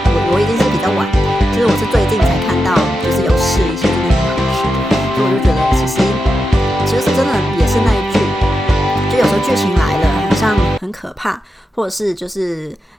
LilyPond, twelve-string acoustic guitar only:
\new Staff \with { instrumentName = "Twelve-string acoustic guitar" } { \time 4/4 \key g \mixolydian \tempo 4 = 111 <g, d g b d' b'>8 <g b d' b'>8 <g b d' b'>8 <g b d' b'>8 <g, d g b d' b'>8 <g b d' b'>8 <g b d' b'>8 <g b d' b'>8 | <f c' f' a'>8 <c' f' a'>8 <f c' f' a'>8 <c' f' a'>8 <f c' f' a'>8 <c' f' a'>8 <f c' f' a'>8 <c' e' g'>8 | <c g c' e' g'>8 <c' e' g'>8 <g c' e' g'>8 <c' e' g'>8 <c g c' e' g'>8 <c' e' g'>8 <g c' e' g'>8 <c' e' g'>8 | <g, d g b d' g'>8 <g b d' g'>8 <g b d' g'>8 <g b d' g'>8 <g, d g b d' g'>8 <g b d' g'>8 <g b d' g'>8 <g b d' g'>8 |
<g, d g b d' g'>8 <g b d' g'>8 <g b d' g'>8 <g b d' g'>8 <g, d g b d' g'>8 <g b d' g'>8 <g b d' g'>8 <g b d' g'>8 | }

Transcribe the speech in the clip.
我我已经是比较晚，就是我是最近才看到，就是有试一些真的很好吃的，所以我就觉得其实其实真的也是那一句，就有时候剧情来了，很像很可怕，或者是就是。